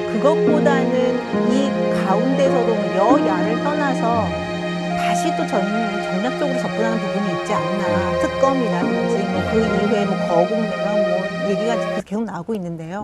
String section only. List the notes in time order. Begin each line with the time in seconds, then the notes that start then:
Already playing: F3 F4 G#4 C5 D#5
0.13 G5
10.03 F3
10.47 F4
10.62 G4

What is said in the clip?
그것보다는 이 가운데서도 뭐 여야를 떠나서 음. 다시 또 전, 정략적으로 접근하는 부분이 있지 않나. 예. 특검이라든지 뭐그 예. 이후에 뭐 거국 내각 뭐 얘기가 계속 나오고 있는데요.